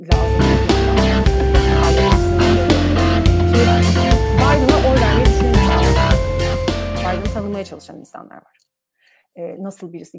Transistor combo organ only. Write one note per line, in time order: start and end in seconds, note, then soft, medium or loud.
0.11 0.65 A4 medium
0.70 0.99 G4 medium
0.97 1.24 A4 medium
1.27 2.08 G4 medium
2.12 2.71 F4 medium
2.68 2.95 D4 medium
2.98 3.27 E4 medium
3.27 3.87 F4 medium
4.12 4.65 A4 medium
4.68 4.81 G4 medium
4.98 5.27 A4 medium
5.26 5.55 G4 medium
5.56 5.84 A4 medium
5.84 5.96 A#4 loud
6.12 6.70 C5 medium
6.70 7.28 D5 loud
7.28 7.87 C5 medium